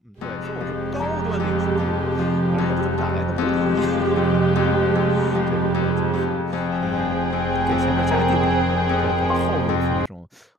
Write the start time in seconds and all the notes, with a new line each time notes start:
0.20 F1 F2 G#3 G4
0.61 F3
1.00 F2 A#5
1.40 F2
1.79 F2
2.19 F3
2.58 F2
2.98 F2
3.36 F1 F2 G#3 G4
3.77 F3
4.16 F2
4.56 F2
4.95 F2
5.35 F3
5.74 F2
6.13 F2
6.52 F1 F2 C4 G#4 G5
6.93 F3
7.32 F2
7.71 F2
8.10 F2 A#4 A#5
8.51 F2
8.89 F2
9.29 F3 C6
9.68 F1 F2 C4 G#4 G5